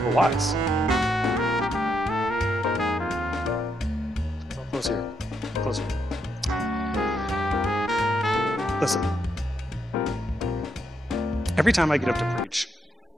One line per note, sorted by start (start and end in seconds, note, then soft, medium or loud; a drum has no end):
0.00 0.31 E1 loud
0.00 0.20 B2 loud
0.10 snare soft
0.21 0.36 C#3 medium
0.21 snare soft
0.32 0.66 G1 medium
0.32 0.55 D3 loud
0.32 kick soft
0.32 hi-hat pedal medium
0.32 ride medium
0.53 0.69 E3 loud
0.66 1.00 F1 medium
0.66 0.88 D#3 loud
0.66 kick soft
0.66 ride medium
0.88 0.96 C3 loud
0.88 1.40 F#4 loud
0.88 kick medium
1.01 1.35 A1 loud
1.01 kick soft
1.01 hi-hat pedal medium
1.01 ride medium
1.23 1.69 A#2 medium
1.23 1.69 G3 medium
1.23 1.69 C4 medium
1.23 1.70 F4 medium
1.23 1.69 A4 medium
1.23 snare medium
1.23 ride medium
1.35 1.70 A#1 medium
1.35 1.58 A#2 medium
1.35 1.60 A#4 loud
1.35 kick soft
1.35 ride medium
1.59 1.64 G2 medium
1.59 1.67 G4 medium
1.70 1.92 D2 medium
1.70 2.08 G2 medium
1.70 2.11 G4 medium
1.70 kick soft
1.70 hi-hat pedal soft
1.70 ride medium
1.93 muted upright bass stroke soft
2.05 2.27 A2 medium
2.05 2.31 A2 medium
2.05 kick soft
2.05 ride medium
2.09 2.32 A4 medium
2.27 2.63 A#2 medium
2.27 2.63 A#4 medium
2.27 muted upright bass stroke soft
2.40 2.74 G2 medium
2.40 kick soft
2.40 hi-hat pedal medium
2.40 ride medium
2.63 2.76 A#2 medium
2.63 3.09 A#3 medium
2.63 3.09 D#4 medium
2.63 3.09 G#4 medium
2.63 2.76 A#4 medium
2.63 3.09 C5 medium
2.63 ride soft
2.75 3.09 F2 medium
2.75 2.98 G#2 medium
2.75 kick soft
2.75 ride medium
2.79 2.98 G#4 medium
3.00 3.65 F2 medium
3.00 3.65 F4 medium
3.10 3.44 D#2 medium
3.10 kick soft
3.10 hi-hat pedal medium
3.10 ride medium
3.33 snare soft
3.33 ride soft
3.45 3.79 A#1 medium
3.45 3.66 C4 medium
3.45 3.66 F4 medium
3.45 3.66 A#4 medium
3.45 3.66 D5 medium
3.45 kick soft
3.45 ride medium
3.80 4.14 D2 medium
3.80 kick soft
3.80 hi-hat pedal medium
3.80 ride medium
4.16 4.50 D#2 medium
4.16 kick soft
4.16 ride medium
4.50 4.71 C2 medium
4.50 kick soft
4.50 hi-hat pedal soft
4.50 ride medium
4.72 muted upright bass stroke soft
4.72 snare soft
4.72 ride soft
4.85 5.06 A#1 medium
4.85 5.05 C4 medium
4.85 5.05 F4 medium
4.85 5.05 A#4 medium
4.85 5.05 D5 medium
4.85 kick soft
4.85 ride medium
5.07 muted upright bass stroke soft
5.20 5.54 A1 medium
5.20 kick soft
5.20 hi-hat pedal medium
5.20 ride medium
5.32 snare soft
5.42 snare soft
5.42 ride soft
5.54 5.88 G#1 medium
5.54 6.52 A#3 medium
5.54 6.52 D#4 soft
5.54 6.53 G#4 soft
5.54 6.52 C5 medium
5.54 kick soft
5.54 ride medium
5.77 snare soft
5.89 6.23 C2 medium
5.89 kick soft
5.89 hi-hat pedal soft
5.89 ride medium
6.11 snare soft
6.11 ride soft
6.23 6.58 A#1 medium
6.23 kick soft
6.23 ride medium
6.46 6.92 F#2 medium
6.46 6.93 F#4 medium
6.46 kick medium
6.46 ride medium
6.59 6.93 D2 medium
6.59 hi-hat pedal medium
6.93 7.27 C#2 medium
6.93 7.16 G#2 medium
6.93 7.15 G3 medium
6.93 7.15 C4 soft
6.93 7.15 F4 medium
6.93 7.19 G#4 medium
6.93 7.15 A#4 medium
6.93 kick soft
6.93 ride medium
7.14 7.27 G2 medium
7.14 7.30 G4 medium
7.28 7.62 F2 medium
7.28 7.66 G2 medium
7.28 7.67 G4 medium
7.28 kick soft
7.28 hi-hat pedal medium
7.28 ride medium
7.51 7.63 G3 medium
7.51 7.63 C4 medium
7.51 7.63 F4 medium
7.51 7.64 A#4 medium
7.51 kick soft
7.51 ride soft
7.63 7.84 G2 medium
7.63 7.86 G#2 medium
7.63 7.87 G#4 medium
7.63 kick soft
7.63 ride medium
7.85 8.19 A#2 medium
7.85 8.19 A#4 loud
7.85 muted upright bass stroke soft
7.98 8.32 G#2 medium
7.98 kick soft
7.98 hi-hat pedal medium
7.98 ride medium
8.21 8.54 A2 medium
8.21 8.54 A4 medium
8.21 ride soft
8.33 8.67 C3 medium
8.33 8.87 G3 medium
8.33 8.86 C4 medium
8.33 8.87 F4 soft
8.33 8.87 A#4 medium
8.33 kick soft
8.33 ride medium
8.45 snare soft
8.57 9.22 G2 medium
8.57 9.22 G4 medium
8.57 snare soft
8.68 9.01 G2 medium
8.68 kick soft
8.68 hi-hat pedal medium
8.68 ride medium
8.90 9.02 G3 medium
8.90 9.02 C4 medium
8.90 9.02 F4 medium
8.90 9.02 A4 medium
8.90 ride soft
9.02 9.36 F2 medium
9.02 kick soft
9.02 snare soft
9.02 ride medium
9.24 kick soft
9.24 ride soft
9.36 9.71 C2 medium
9.36 kick soft
9.36 hi-hat pedal medium
9.36 ride medium
9.59 ride soft
9.72 10.06 A#1 medium
9.72 kick soft
9.72 ride medium
9.93 10.05 G3 medium
9.93 10.06 C4 medium
9.93 10.06 F4 medium
9.93 10.06 A#4 medium
10.06 10.40 A1 medium
10.06 kick soft
10.06 snare soft
10.06 hi-hat pedal medium
10.06 ride medium
10.29 kick soft
10.40 10.62 A#1 medium
10.40 10.61 G3 medium
10.40 10.61 C4 medium
10.40 10.61 F4 medium
10.40 10.61 A#4 medium
10.40 kick soft
10.40 ride medium
10.63 snare soft
10.76 11.10 C2 medium
10.76 kick soft
10.76 hi-hat pedal medium
10.76 ride medium
11.10 11.45 D2 medium
11.10 11.64 C4 soft
11.10 11.64 F4 soft
11.10 11.64 A#4 soft
11.10 11.64 D5 medium
11.10 kick soft
11.10 snare soft
11.10 ride medium
11.33 kick soft
11.45 11.80 F2 medium
11.45 kick soft
11.45 hi-hat pedal medium
11.45 ride medium
11.68 kick medium
11.68 ride soft
11.81 12.14 G2 medium
11.81 kick soft
11.81 ride medium
12.02 12.44 F2 medium
12.02 12.44 F4 medium
12.15 12.36 B2 medium
12.15 kick soft
12.15 hi-hat pedal medium
12.15 ride medium
12.38 12.44 G3 medium
12.38 12.44 C4 medium
12.38 12.44 F4 medium
12.38 12.44 G4 medium
12.38 muted upright bass stroke soft
12.38 ride soft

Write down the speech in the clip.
we're wise, I'll close here. Close here. Listen, every time I get up to preach,